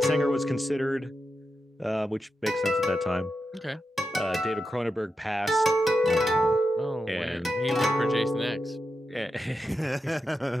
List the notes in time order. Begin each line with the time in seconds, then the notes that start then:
Already playing: A4 B4
0.02 C#3 C#5
2.46 B4
2.66 E5
2.83 C#5
3.98 C#5
4.15 F#5
4.34 E5
5.47 A4
5.66 C#5
5.87 B4
6.06 A5 B5
6.10 E5 F#5
6.17 B4 C#5
6.27 A4
7.45 B4
7.68 C#4 E4
7.75 F#4 A4
7.81 C#3 B4 C#5